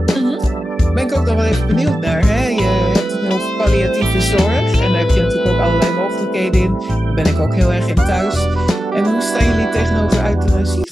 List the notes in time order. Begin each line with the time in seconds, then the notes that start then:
Already playing: G3 B3 D4 A4
0.08 snare, closed hi-hat, tambourine
0.43 E5, kick, closed hi-hat
0.65 D5
0.79 E2 D5, kick, closed hi-hat
1.15 E2 E5, closed hi-hat
1.34 G5
1.51 B1 G5, snare
1.71 E3, high tom
1.87 A5, mid tom
2.07 floor tom
2.22 A1 G3 A3 C4 E4, kick, closed hi-hat
2.59 A1 B4, closed hi-hat
2.95 snare, closed hi-hat, tambourine
3.31 C5, closed hi-hat
3.66 A1, kick, closed hi-hat
4.02 A1 G4, closed hi-hat
4.38 E2 A4, snare, closed hi-hat, tambourine
4.58 A2
4.74 B4, kick, closed hi-hat
5.09 A1, kick, closed hi-hat
5.45 A1, closed hi-hat
5.82 snare, closed hi-hat, tambourine
6.18 closed hi-hat
6.53 A1, kick, closed hi-hat
6.89 A1 G5, closed hi-hat
7.25 E2 E5, snare, closed hi-hat, tambourine
7.45 A2
7.61 C5, kick, closed hi-hat
7.97 E1 G3 B3 D4 F#4 G5, kick, closed hi-hat
8.19 E5
8.33 E1 D5, snare, closed hi-hat
8.56 B4
8.68 A4, snare, closed hi-hat, tambourine
8.92 G4
9.05 E4, closed hi-hat
9.40 E1, kick, closed hi-hat
9.76 E1, closed hi-hat
10.12 B1, snare, closed hi-hat, tambourine
10.31 E2
10.48 kick, closed hi-hat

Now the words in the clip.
Dat, mm -hmm. Ben ik ook nog wel even benieuwd naar. Je hebt het nu over palliatieve zorg. En daar heb je natuurlijk ook allerlei mogelijkheden in. Daar ben ik ook heel erg in thuis. En hoe staan jullie tegenover euthanasie?